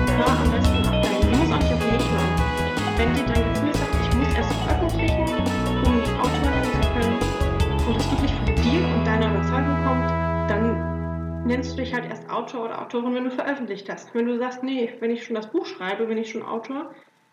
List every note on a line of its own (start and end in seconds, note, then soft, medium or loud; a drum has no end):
0.00 0.84 B2 medium
0.00 0.26 F#3 medium
0.00 0.47 G#3 medium
0.00 1.19 B4 medium
0.07 0.16 B1 medium
0.07 1.59 D#4 medium
0.07 0.18 C#5 medium
0.07 closed hi-hat medium
0.18 0.27 D#5 medium
0.26 0.52 D#2 medium
0.26 1.59 F#3 medium
0.26 0.46 C#5 medium
0.26 snare loud
0.26 closed hi-hat medium
0.45 0.55 B4 medium
0.45 kick medium
0.45 closed hi-hat medium
0.55 0.81 F#2 medium
0.55 0.64 C#5 medium
0.64 1.59 A4 medium
0.64 0.74 D#5 medium
0.64 kick loud
0.64 snare soft
0.64 closed hi-hat medium
0.74 0.93 E5 medium
0.82 1.01 B1 loud
0.82 1.58 F#2 medium
0.82 closed hi-hat medium
0.93 1.03 D#5 medium
1.01 1.21 B2 medium
1.01 1.12 G#4 medium
1.01 snare loud
1.01 closed hi-hat medium
1.12 1.32 B4 medium
1.22 1.31 G#2 loud
1.22 1.39 C#3 medium
1.22 kick medium
1.22 closed hi-hat medium
1.32 1.41 B1 medium
1.32 1.42 F#4 medium
1.32 snare soft
1.39 1.59 D#2 medium
1.39 1.60 D#3 medium
1.39 1.50 B4 medium
1.50 1.61 G#4 medium
1.50 floor tom medium
1.59 3.14 E2 medium
1.59 1.78 E2 medium
1.59 1.99 G#3 soft
1.59 1.80 D#5 medium
1.59 kick medium
1.59 crash medium
1.80 2.37 F#4 medium
1.80 1.98 G#4 medium
1.80 1.90 B4 medium
1.80 closed hi-hat medium
1.90 2.07 B1 medium
1.90 1.99 C#5 medium
1.99 3.34 E3 medium
1.99 2.56 G#3 soft
1.99 2.18 G#4 medium
1.99 2.18 B4 medium
1.99 snare loud
1.99 closed hi-hat medium
2.09 2.40 E2 medium
2.18 2.75 D#4 medium
2.18 2.37 G#4 medium
2.18 2.28 C#5 medium
2.18 snare soft
2.18 closed hi-hat soft
2.28 2.38 B4 medium
2.37 2.47 B1 medium
2.37 3.32 F#4 medium
2.37 2.46 G#4 medium
2.37 2.80 B4 medium
2.37 kick medium
2.37 snare soft
2.37 closed hi-hat medium
2.47 2.67 G#4 medium
2.57 2.67 E2 medium
2.57 3.35 B2 medium
2.57 2.96 G#3 medium
2.57 closed hi-hat medium
2.67 2.78 B4 medium
2.76 2.94 G#2 medium
2.76 3.32 D#4 medium
2.76 3.00 G#4 medium
2.76 2.87 D#5 medium
2.76 snare loud
2.76 closed hi-hat medium
2.87 3.06 F#5 medium
2.97 3.15 G#3 soft
2.97 3.18 F#4 medium
2.97 kick medium
2.97 closed hi-hat medium
3.06 3.15 E2 medium
3.06 3.16 E5 medium
3.15 3.35 E2 medium
3.15 3.35 G#3 soft
3.15 3.35 E4 medium
3.15 3.25 B4 medium
3.15 closed hi-hat medium
3.26 3.34 B1 medium
3.26 3.35 G#4 medium
3.35 3.52 A1 medium
3.35 4.50 A2 medium
3.35 3.73 E3 medium
3.35 3.73 G#3 medium
3.35 3.55 C#4 medium
3.35 3.77 E4 medium
3.35 3.55 E5 medium
3.35 kick medium
3.35 closed hi-hat medium
3.54 3.63 A2 medium
3.54 3.92 C#4 medium
3.54 3.65 B4 medium
3.54 closed hi-hat medium
3.65 3.74 C#5 medium
3.74 3.82 A1 medium
3.74 4.30 E3 medium
3.74 4.30 G#3 soft
3.74 4.90 G#4 medium
3.74 3.94 B4 medium
3.74 snare loud
3.74 closed hi-hat medium
3.93 4.18 A1 medium
3.93 4.11 C#4 soft
3.93 4.03 C#5 medium
3.93 kick medium
3.93 snare soft
3.93 closed hi-hat soft
4.03 4.12 B4 medium
4.11 4.21 B3 soft
4.11 4.21 A4 medium
4.11 kick loud
4.11 closed hi-hat medium
4.21 4.30 E2 medium
4.21 5.07 C#4 soft
4.21 4.41 A4 medium
4.31 5.06 E3 medium
4.31 5.08 G#3 medium
4.31 kick medium
4.31 closed hi-hat medium
4.41 4.66 A1 medium
4.41 4.51 C#5 medium
4.50 4.70 F#2 medium
4.50 4.60 E5 medium
4.50 snare loud
4.50 closed hi-hat medium
4.62 4.81 F#5 medium
4.70 4.87 A1 medium
4.70 4.89 G#2 medium
4.70 kick medium
4.70 closed hi-hat soft
4.81 4.89 E5 medium
4.89 5.06 G#1 medium
4.89 5.08 A2 medium
4.89 4.99 C#5 medium
4.89 closed hi-hat medium
4.99 5.09 A4 medium
5.08 5.25 B1 medium
5.08 6.05 B2 medium
5.08 5.46 C#4 soft
5.08 5.27 D#5 medium
5.08 kick loud
5.08 closed hi-hat medium
5.27 5.65 D#4 medium
5.27 5.37 B4 medium
5.27 closed hi-hat medium
5.32 5.40 A4 medium
5.37 5.55 F#2 medium
5.37 5.48 C#5 medium
5.46 6.84 F#3 medium
5.46 6.04 C#4 soft
5.46 5.66 A4 medium
5.46 5.66 B4 medium
5.46 snare loud
5.46 closed hi-hat medium
5.57 5.87 B1 medium
5.65 6.24 D#4 medium
5.65 5.90 A4 medium
5.65 5.76 C#5 medium
5.65 closed hi-hat soft
5.76 5.86 B4 medium
5.84 5.94 F#2 medium
5.84 5.95 G#4 medium
5.84 6.80 A4 medium
5.84 6.06 C#5 medium
5.84 kick loud
5.84 closed hi-hat medium
5.96 6.15 G#4 medium
6.04 6.14 B1 medium
6.04 6.63 F#2 medium
6.04 6.43 C#4 medium
6.04 6.15 G#4 medium
6.04 closed hi-hat medium
6.15 6.24 B4 medium
6.23 6.42 D#2 medium
6.23 6.80 D#4 medium
6.23 6.47 A4 medium
6.23 6.34 D#5 medium
6.23 snare loud
6.23 closed hi-hat medium
6.34 6.53 F#5 medium
6.44 6.63 C#4 soft
6.44 6.66 B4 medium
6.44 kick medium
6.44 closed hi-hat medium
6.53 6.62 B1 medium
6.53 6.63 D#5 medium
6.63 6.83 B2 medium
6.63 6.81 C#4 medium
6.63 6.86 A4 medium
6.63 6.72 B4 medium
6.63 snare soft
6.63 closed hi-hat medium
6.73 6.81 C#2 medium
6.73 6.82 G#4 medium
6.82 6.99 F#1 medium
6.82 8.37 F#2 medium
6.82 7.20 F#3 medium
6.82 7.21 G#3 medium
6.82 8.18 G#4 medium
6.82 7.01 E5 medium
6.82 kick loud
6.82 closed hi-hat medium
6.86 7.02 E4 medium
7.01 7.10 F#2 medium
7.01 7.41 E4 soft
7.01 7.11 B4 medium
7.01 closed hi-hat medium
7.12 7.21 C#5 medium
7.21 7.29 F#1 medium
7.21 8.54 F#3 medium
7.21 7.80 G#3 soft
7.21 7.40 B4 medium
7.21 snare loud
7.21 closed hi-hat medium
7.40 7.66 F#1 medium
7.40 7.60 E4 medium
7.40 7.51 C#5 medium
7.40 kick medium
7.40 closed hi-hat medium
7.51 7.60 B4 medium
7.60 7.99 E4 medium
7.60 7.70 A4 medium
7.60 kick loud
7.60 closed hi-hat medium
7.69 7.77 C#2 medium
7.69 7.91 A4 medium
7.79 8.55 C#3 medium
7.79 8.19 G#3 medium
7.79 kick medium
7.79 snare soft
7.79 closed hi-hat medium
7.88 8.14 F#1 medium
7.88 8.01 C#5 medium
7.99 8.55 E4 medium
7.99 8.10 E5 medium
7.99 snare loud
7.99 closed hi-hat medium
8.10 8.29 F#5 medium
8.18 8.35 F#1 medium
8.18 8.38 G#3 soft
8.18 kick medium
8.18 closed hi-hat soft
8.28 8.38 E5 medium
8.28 kick soft
8.38 8.54 B1 medium
8.38 8.55 F#2 medium
8.38 8.61 G#3 soft
8.38 8.47 C#5 medium
8.47 8.57 A4 medium
8.47 kick medium
8.55 11.87 E2 medium
8.55 12.08 E2 medium
8.55 12.09 E3 medium
8.55 11.85 E4 medium
8.55 8.62 E4 medium
8.55 kick loud
8.55 crash medium
8.62 9.15 G#3 medium
8.62 9.18 F#4 medium
8.62 11.95 G#4 medium
8.66 11.96 B4 medium
8.66 11.99 E5 medium
9.15 12.49 G#4 medium
9.21 12.55 B4 medium
9.27 12.61 E5 medium